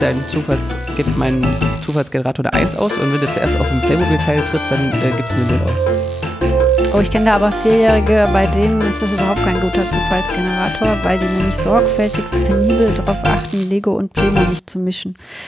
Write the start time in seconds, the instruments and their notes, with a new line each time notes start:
Already playing: fm bass E2, nylon-string guitar B2 D3 G#3, cuban tres B3
0.00 nylon-string guitar B3 E4
0.13 cuban tres D4, high conga
0.33 nylon-string guitar D3 G#3 B3 E4, high bongo, high conga, short guiro, claves
0.51 fm bass B1, nylon-string guitar D3 G#3 B3 E4, cuban tres E4, high bongo, high conga, short guiro
0.69 cuban tres B3, muted nylon-string guitar stroke, high bongo, high conga, long guiro
0.87 nylon-string guitar D3 G#3 B3 E4, cuban tres E4, high bongo, high conga, claves
1.06 fm bass A1, nylon-string guitar D3 G#3 B3 E4, high bongo, low bongo, high conga, short guiro
1.24 cuban tres C#5, high bongo, short guiro
1.43 fm bass A1, nylon-string guitar G3 A3 C#4, cuban tres E4 G4 A4, low bongo, high conga, long guiro, claves
1.61 fm bass A1, nylon-string guitar G3 A3 C#4, cuban tres E4 G4 A4, low bongo, high conga, long guiro, claves
2.52 fm bass A1, nylon-string guitar G3 A3 C#4, cuban tres E4 G4 A4, low bongo, high conga, long guiro, claves
2.90 nylon-string guitar D3 A3 D4 F4, cuban tres D4, trumpet D5, cowbell, high conga, long guiro
3.09 high conga
3.27 nylon-string guitar D3 A3 D4 F4, cuban tres F4, trumpet E5, cowbell, high conga, short guiro, claves
3.45 fm bass D2, nylon-string guitar A3 D4 F4, cuban tres A4, trumpet F5, cowbell, short guiro
3.64 muted nylon-string guitar stroke, cowbell, high conga, long guiro
3.83 nylon-string guitar A3 D4 F4, cuban tres F4, high conga, claves
4.00 fm bass E2, nylon-string guitar D3 A3 D4 F4, trumpet A5, cowbell, high conga, short guiro
4.18 cuban tres D5, trumpet A5, cowbell, high conga, short guiro
4.33 trumpet G5 A5
4.37 nylon-string guitar D3 G3 D4 E4, cuban tres A#4, cowbell, long guiro, claves
4.55 cuban tres D4, trumpet G5, high conga
4.75 nylon-string guitar D3 G3 D4 E4, cowbell, high conga, short guiro
4.92 fm bass A#2, nylon-string guitar G3 D4 E4, cuban tres G4, trumpet E5, high conga, low conga, short guiro, claves
5.11 cuban tres A#4, muted nylon-string guitar stroke, cowbell, high conga, low conga, long guiro
5.30 fm bass G2, nylon-string guitar G3 D4 E4, cuban tres D4, high conga
5.49 fm bass F2, nylon-string guitar D3 G3 D4 E4, cowbell, high conga, short guiro, claves
5.67 cuban tres C5, cowbell, short guiro
5.85 nylon-string guitar C3 A3 C4 F4, cowbell, high conga, long guiro
6.05 high conga
6.22 nylon-string guitar E3 A3 C4 F4, cuban tres A4, cowbell, high conga, short guiro, claves
6.41 fm bass C2, nylon-string guitar E3 A3 C4 F4, cuban tres C5, cowbell, high conga, short guiro
6.60 muted nylon-string guitar stroke, cowbell, high conga, long guiro
6.78 nylon-string guitar E3 A3 C4 F4, cuban tres A4, high conga, claves
6.96 fm bass G1, nylon-string guitar A3 C4 F4, cowbell, high conga, short guiro
7.14 cuban tres F5, cowbell, short guiro
7.33 nylon-string guitar D3 F3 A#3 D4 G4, cuban tres D5, cowbell, high conga, long guiro, claves
7.51 cuban tres F4, high conga
7.70 nylon-string guitar F3 A#3 D4 G4, cowbell, high conga, short guiro
7.88 fm bass D2, nylon-string guitar F3 A#3 D4 G4, cuban tres A#4, high conga, low conga, short guiro, claves
8.06 cuban tres D5, muted nylon-string guitar stroke, cowbell, high conga, low conga, long guiro
8.24 fm bass C2, nylon-string guitar F3 A#3 D4 G4, cuban tres F4, high conga
8.43 fm bass D2, nylon-string guitar F3 A#3 D4 G4, cowbell, high conga, short guiro, claves
8.62 cuban tres A4, cowbell, high conga, short guiro
8.81 nylon-string guitar D3 A3 D4 F4, cuban tres D4, trumpet D5, cowbell, high conga, long guiro
8.99 trumpet D5, high conga
9.18 nylon-string guitar D3 A3 D4 F4, cuban tres F4, trumpet E5, cowbell, high conga, short guiro, claves
9.36 fm bass A1, nylon-string guitar A3 D4 F4, cuban tres A4, trumpet F5, cowbell, high conga, short guiro
9.55 muted nylon-string guitar stroke, cowbell, high conga, long guiro
9.73 nylon-string guitar A3 D4 F4, cuban tres F4, high conga, claves
9.91 fm bass E1, nylon-string guitar D3 A3 D4 F4, trumpet A5, cowbell, high conga, short guiro
10.11 cuban tres D5, cowbell, short guiro
10.29 nylon-string guitar D3 G3 D4 E4, cuban tres A#4, trumpet G5, cowbell, high conga, long guiro, claves
10.47 cuban tres D4, trumpet G5, high conga
10.65 nylon-string guitar D3 G3 D4 E4, cowbell, high conga, short guiro
10.83 fm bass A#1, nylon-string guitar G3 D4 E4, cuban tres G4, trumpet E5, high conga, low conga, short guiro, claves
11.02 cuban tres A#4, muted nylon-string guitar stroke, cowbell, high conga, long guiro
11.20 nylon-string guitar G3 D4 E4, cuban tres D4, high conga
11.38 fm bass F1, nylon-string guitar D3 G3 D4 E4, cowbell, high conga, short guiro, claves
11.58 cuban tres C5, cowbell, high conga, short guiro
11.76 nylon-string guitar C3 A3 C4 F4, cowbell, high conga, long guiro
11.95 high conga
12.13 nylon-string guitar E3 A3 C4 F4, cuban tres A4, cowbell, high conga, short guiro, claves
12.32 fm bass C2, nylon-string guitar E3 A3 C4 F4, cuban tres C5, cowbell, high conga, short guiro
12.51 muted nylon-string guitar stroke, cowbell, high conga, long guiro
12.69 nylon-string guitar E3 A3 C4 F4, cuban tres A4, high conga, claves
12.88 fm bass G1, nylon-string guitar A3 C4 F4, cowbell, high conga, short guiro
13.07 cuban tres F5, cowbell, high conga, short guiro
13.24 fm bass G1, nylon-string guitar G3 A#3 D4, cuban tres F4 G4 A#4, trumpet G5, cowbell, high conga, long guiro, claves
14.17 fm bass G1, nylon-string guitar G3 A#3 D4, cuban tres F4 G4 A#4, trumpet G5, cowbell, high conga, long guiro, claves
14.35 fm bass G1, nylon-string guitar G3 A#3 D4, cuban tres F4 G4 A#4, trumpet G5, cowbell, high conga, long guiro, claves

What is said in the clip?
dein Zufalls, gibt mein Zufallsgenerator eine 1 aus und wenn du zuerst auf ein Playmobil-Teil trittst, dann äh, gibt es eine 0 aus. Oh, ich kenne da aber Vierjährige, bei denen ist das überhaupt kein guter Zufallsgenerator, weil die nämlich sorgfältigst penibel darauf achten, Lego und Playmo nicht zu mischen.